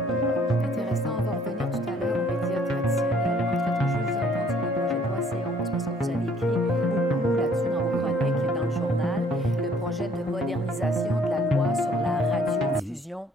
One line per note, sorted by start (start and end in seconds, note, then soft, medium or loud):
0.09 0.18 A#2 medium
0.09 0.60 C5 medium
0.22 0.31 C#4 medium
0.36 0.45 F3 medium
0.50 0.59 A#2 loud
0.64 0.69 C#4 medium
0.77 0.91 A#3 medium
0.91 0.97 A#2 medium
1.05 1.10 D#3 medium
1.19 1.28 A#2 medium
1.33 1.38 F3 medium
1.46 1.55 F3 medium
1.60 1.73 C#3 loud
1.74 1.87 A#2 medium
1.88 1.97 F4 medium
2.01 2.10 A#2 medium
2.01 2.30 C5 medium
2.15 2.24 F3 medium
2.29 2.38 A#2 medium
2.29 3.13 C#5 loud
2.43 2.48 F3 medium
2.56 2.65 F3 medium
2.70 2.83 C#3 loud
2.84 2.97 A#2 medium
2.98 3.07 F4 medium
3.11 3.20 A#2 medium
3.11 4.24 F5 loud
3.25 3.34 F3 medium
3.39 3.48 A#2 medium
3.53 3.58 F3 medium
3.67 3.76 F3 medium
3.80 3.93 C#3 loud
3.94 4.07 A#2 medium
4.08 4.17 F4 medium
4.22 4.31 A#2 medium
4.22 4.51 D#5 loud
4.35 4.44 F3 medium
4.49 4.58 A#2 medium
4.49 5.04 C#5 medium
4.63 4.68 F3 medium
4.77 4.86 F3 medium
4.90 5.03 C#3 loud
5.04 5.17 A#2 medium
5.18 5.27 F4 medium
5.32 5.41 A#2 medium
5.46 5.54 F3 medium
5.59 5.68 A#2 medium
5.73 5.78 F3 medium
5.87 5.96 F3 medium
6.01 6.14 C#3 loud
6.14 6.27 A#2 medium
6.28 6.37 F4 medium
6.42 6.51 A#2 medium
6.42 6.71 A#4 loud
6.56 6.64 F3 medium
6.69 6.78 A#2 medium
6.69 7.25 C5 loud
6.83 6.88 F3 medium
6.97 7.06 F3 medium
7.10 7.24 C#3 loud
7.24 7.37 A#2 medium
7.24 7.53 A#4 loud
7.38 7.47 F4 medium
7.51 7.61 A#2 medium
7.51 9.44 C5 loud
7.66 7.75 F3 medium
7.79 7.88 A#2 medium
7.93 7.99 F3 medium
8.07 8.16 F3 medium
8.21 8.34 C#3 loud
8.34 8.47 A#2 medium
8.48 8.57 F4 medium
8.62 8.71 A#2 medium
8.76 8.85 F3 medium
8.90 8.99 A#2 medium
9.03 9.09 F3 medium
9.17 9.26 F3 medium
9.31 9.44 C#3 loud
9.45 9.58 A#2 medium
9.59 9.67 F4 medium
9.72 9.81 A#2 medium
9.86 9.95 F3 medium
10.00 10.09 A#2 medium
10.13 10.19 F3 medium
10.27 10.33 F3 medium
10.41 10.54 C#3 loud
10.55 10.68 A#2 medium
10.69 10.77 F4 medium
10.82 10.91 A#2 medium
10.82 11.66 D#5 loud
10.96 11.05 F3 medium
11.10 11.19 A#2 medium
11.23 11.29 F3 medium
11.37 11.43 F3 medium
11.51 11.64 C#3 loud
11.65 11.78 A#2 medium
11.65 12.21 F5 loud
11.79 11.87 F4 medium
11.92 12.01 A#2 medium
12.06 12.15 F3 medium
12.20 12.29 A#2 medium
12.20 12.80 D#5 loud
12.33 12.39 F3 medium
12.47 12.53 F3 medium
12.61 12.74 C#3 loud
12.75 12.80 A#2 medium